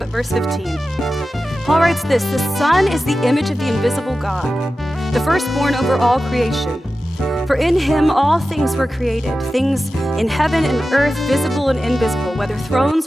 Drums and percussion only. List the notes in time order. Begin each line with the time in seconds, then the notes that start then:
0.30 high conga, short guiro
0.48 short guiro
0.64 low conga, long guiro
0.82 high conga
0.99 high conga, short guiro
1.17 short guiro
1.33 high conga, low conga, long guiro
1.51 high conga
1.68 high conga, short guiro
1.85 high conga, short guiro
2.03 long guiro
2.37 high conga, short guiro
2.54 short guiro
2.72 long guiro
3.06 high conga, short guiro
3.24 short guiro
3.40 long guiro
3.75 high conga, short guiro
3.92 short guiro
4.10 long guiro
4.43 high conga, low conga, short guiro
4.60 short guiro
4.78 long guiro
5.12 high conga, short guiro
5.31 short guiro
5.47 long guiro
5.82 high conga, short guiro
5.99 short guiro
6.16 long guiro
6.50 high conga, short guiro
6.68 short guiro
6.84 low conga, long guiro
7.19 high conga, low conga, short guiro
7.37 short guiro
7.54 long guiro
7.88 high conga, short guiro
8.06 short guiro
8.23 long guiro
8.40 high conga
8.57 high conga, short guiro
8.74 short guiro
8.92 long guiro
9.26 high conga, short guiro
9.43 short guiro
9.60 long guiro
9.77 high conga
9.94 high conga, low conga, short guiro
10.12 short guiro
10.29 long guiro
10.63 high conga, short guiro
10.80 short guiro
10.98 long guiro
11.32 high conga, short guiro
11.49 short guiro
11.67 long guiro
12.01 high conga, short guiro
12.19 short guiro
12.35 high conga, long guiro
12.58 high conga
12.71 short guiro
12.81 low conga
12.88 short guiro